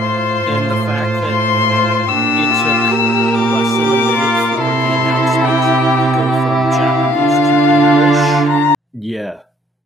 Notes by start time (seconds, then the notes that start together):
Already playing: A2 C6
0.01 F4 C5
0.44 A2
0.83 F4 C5
1.24 A2 C6
1.66 F4 C5
2.08 A#2 D4 G4 E6
2.50 F4
2.90 G4 A#4
3.34 D6
3.71 G4 A#4
4.15 F4
4.57 C3 E4 A4 C6
5.45 G4 G5
6.29 E4 G4
6.72 F5
7.15 D3 D4 F4
8.49 A#5